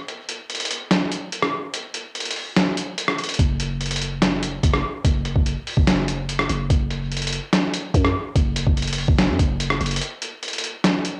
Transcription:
0.08 closed hi-hat
0.29 closed hi-hat
0.50 closed hi-hat
0.55 closed hi-hat
0.60 closed hi-hat
0.65 closed hi-hat
0.71 closed hi-hat
0.91 snare, closed hi-hat
1.12 closed hi-hat
1.32 closed hi-hat
1.43 cross-stick
1.74 closed hi-hat
1.94 closed hi-hat
2.15 closed hi-hat
2.20 closed hi-hat
2.25 closed hi-hat
2.31 closed hi-hat
2.36 open hi-hat
2.56 snare, closed hi-hat
2.77 closed hi-hat
2.98 closed hi-hat
3.08 cross-stick
3.19 closed hi-hat
3.24 closed hi-hat
3.29 closed hi-hat
3.34 closed hi-hat
3.39 F#1, kick, closed hi-hat
3.60 closed hi-hat
3.81 closed hi-hat
3.86 closed hi-hat
3.91 closed hi-hat
3.96 closed hi-hat
4.02 closed hi-hat
4.22 snare, closed hi-hat
4.43 closed hi-hat
4.63 F#1, kick, closed hi-hat
4.74 cross-stick
5.05 F#1, kick, closed hi-hat
5.25 closed hi-hat
5.36 F#1, kick
5.46 closed hi-hat
5.67 open hi-hat
5.77 F#1, kick
5.87 snare, closed hi-hat
6.08 closed hi-hat
6.29 closed hi-hat
6.39 cross-stick
6.49 F#1, closed hi-hat
6.70 F#1, kick, closed hi-hat
6.91 closed hi-hat
7.12 closed hi-hat
7.17 closed hi-hat
7.22 closed hi-hat
7.27 closed hi-hat
7.33 closed hi-hat
7.53 snare, closed hi-hat
7.74 closed hi-hat
7.94 F#2, kick, closed hi-hat
8.05 cross-stick
8.36 F#1, kick, closed hi-hat
8.56 closed hi-hat
8.67 F#1, kick
8.77 closed hi-hat
8.82 closed hi-hat
8.87 closed hi-hat
8.93 closed hi-hat
8.98 open hi-hat
9.08 F#1, kick
9.18 snare, closed hi-hat
9.29 F#2
9.39 F#1, kick, closed hi-hat
9.60 closed hi-hat
9.70 cross-stick
9.81 F#1, closed hi-hat
9.86 closed hi-hat
9.91 closed hi-hat
9.96 closed hi-hat
10.01 closed hi-hat
10.22 closed hi-hat
10.43 closed hi-hat
10.48 closed hi-hat
10.53 closed hi-hat
10.58 closed hi-hat
10.64 closed hi-hat
10.84 snare, closed hi-hat
11.05 closed hi-hat

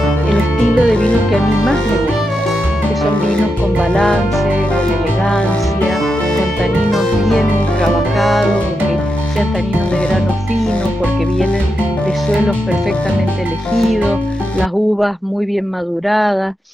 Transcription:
Already playing: D2 A3 A4
0.03 D3 D4 D5, high conga, long guiro
0.15 A#3 A#4
0.22 D3 F3 A3 F4 A4, high conga, low agogo
0.40 high conga, low timbale, low agogo, short guiro, claves
0.58 A#1 F3 F4 A#4, high conga, low agogo, short guiro
0.77 A#3 A#4, high conga, low conga, low agogo, long guiro, claves
0.91 D4 D5
0.95 F3 C4 F4 A#4 C5, high conga
1.14 G1 F3, high conga, low timbale, low agogo, short guiro
1.33 D3 G3 D4 G4 D5, high conga, low agogo, short guiro
1.51 high conga, low agogo, long guiro, claves
1.70 F3 A#3 F4 G4 A#4, high conga
1.89 E3, high conga, low timbale, low agogo, short guiro
2.07 A1 E3 D4 E4 G4 D5, high conga, low agogo, short guiro, claves
2.26 C#4 C#5, high conga, long guiro
2.45 E3 C#4 E4 G4 C#5, high conga, low agogo
2.63 D2, high conga, low timbale, low agogo, short guiro
2.82 D3 G3 D4 G4 D5, high conga, low agogo, short guiro, claves
3.01 D3 D4 D5, high conga, long guiro
3.19 D3 F3 F4 A4, high conga, low agogo
3.38 high conga, low timbale, low agogo, short guiro, claves
3.56 A#1 F3 F4 A#4, high conga, low agogo, short guiro
3.75 F3 F4, high conga, low conga, low agogo, long guiro, claves
3.94 F3 F4 A#4, high conga, low conga
4.13 G1 F3, high conga, low timbale, low agogo, short guiro
4.31 D3 G3 D4 D5, high conga, low agogo, short guiro
4.50 G3 G4, high conga, low agogo, long guiro, claves
4.68 F3 F4 G4, high conga
4.87 E3, high conga, low timbale, low agogo, short guiro
5.05 A1 E3 G3 E4 G4, high conga, low agogo, short guiro, claves
5.25 high conga, long guiro
5.43 E3 E4 G4, high conga, low agogo
5.62 D2, high conga, low timbale, low agogo, short guiro
5.80 D3 A3 D4 A4 D5, high conga, low agogo, short guiro, claves
6.00 D3 D4 D5, high conga, long guiro
6.17 D3 F3 A3 F4 A4, high conga, low agogo
6.37 high conga, low timbale, low agogo, short guiro, claves
6.56 A#1 F3 F4 A#4, high conga, low agogo, short guiro
6.73 A#3 A#4, high conga, low conga, low agogo, long guiro, claves
6.92 F3 C4 F4 A#4 C5, high conga
7.12 G1 F3, high conga, low timbale, low agogo, short guiro
7.30 D3 G3 D4 G4 D5, high conga, low agogo, short guiro
7.48 high conga, low agogo, long guiro, claves
7.67 F3 D4 F4 G4 D5, high conga
7.86 E3, high conga, high timbale, low agogo, short guiro
8.04 A1 E3 C#4 E4 G4 C#5, high conga, high timbale, low agogo, short guiro, claves
8.23 high conga, long guiro
8.42 E3 E4 G4, high conga, low timbale, low agogo
8.61 D2, high conga, low agogo, short guiro
8.80 D3 D4 D5, high conga, low timbale, low agogo, short guiro, claves
8.98 D3 D4 D5, high conga, long guiro
9.17 high conga, low agogo
9.36 A3 A4 A5, high conga, low timbale, low agogo, short guiro, claves
9.54 A#1, high conga, low agogo, short guiro
9.73 F3 F4 F5, high conga, low conga, low agogo, long guiro, claves
9.92 D3 D4 D5, high conga
10.10 G1, high conga, low timbale, low agogo, short guiro
10.29 G3 G4 G5, high conga, low agogo, short guiro
10.47 high conga, low agogo, long guiro, claves
10.66 F3 F4 F5, high conga
10.85 high conga, low timbale, low agogo, short guiro
11.03 A1 C#4 C#5 C#6, high conga, low agogo, short guiro, claves
11.22 high conga, long guiro
11.40 G3 G4 G5, high conga, low agogo
11.59 D2, high conga, low timbale, low agogo, short guiro
11.78 F3 F4 F5, high conga, low agogo, short guiro, claves
11.97 D3 D4 D5, high conga, long guiro
12.16 high conga, low agogo
12.34 A3 A4 A5, high conga, low timbale, low agogo, short guiro, claves
12.53 A#1, high conga, low agogo, short guiro
12.71 F3 F4 F5, high conga, low conga, low agogo, long guiro, claves
12.90 D3 D4 D5, high conga
13.08 G1, high conga, low timbale, low agogo, short guiro
13.27 G3 G4 G5, high conga, low agogo, short guiro
13.45 high conga, low agogo, long guiro, claves
13.64 F3 F4 F5, high conga
13.83 high conga, low timbale, low agogo, short guiro
14.01 A1 C#4 C#5 C#6, high conga, low agogo, short guiro, claves
14.21 high conga, long guiro
14.40 G3 G4 G5, high conga, low agogo
14.58 D2, high conga, low timbale, low agogo, short guiro

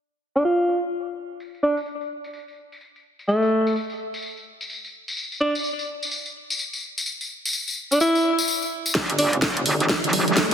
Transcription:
0.36 D4
0.45 F4
1.40 tambourine
1.55 tambourine
1.63 D4
1.77 tambourine
1.86 tambourine
2.01 tambourine
2.24 tambourine
2.33 tambourine
2.48 tambourine
2.72 tambourine
2.81 tambourine
2.96 tambourine
3.19 tambourine
3.28 A3, tambourine
3.42 tambourine
3.67 tambourine
3.76 tambourine
3.90 tambourine
4.14 tambourine
4.22 tambourine
4.37 tambourine
4.61 tambourine
4.70 tambourine
4.85 tambourine
5.08 tambourine
5.17 tambourine
5.32 tambourine
5.41 D4
5.55 tambourine
5.64 tambourine
5.79 tambourine
6.03 tambourine
6.11 tambourine
6.26 tambourine
6.50 tambourine
6.59 tambourine
6.73 tambourine
6.98 tambourine
7.06 tambourine
7.21 tambourine
7.45 tambourine
7.53 tambourine
7.68 tambourine
7.92 D4, tambourine
8.00 E4, tambourine
8.15 tambourine
8.39 tambourine
8.48 tambourine
8.62 tambourine
8.86 tambourine
8.95 G1, kick, snare, closed hi-hat, riser
9.10 closed hi-hat
9.19 D4, open hi-hat
9.33 closed hi-hat
9.42 F1, kick, snare, closed hi-hat
9.57 closed hi-hat
9.66 G1, open hi-hat
9.80 closed hi-hat
9.89 kick, snare, closed hi-hat
10.04 G1, closed hi-hat
10.13 open hi-hat
10.28 closed hi-hat
10.37 G1, kick, snare, closed hi-hat

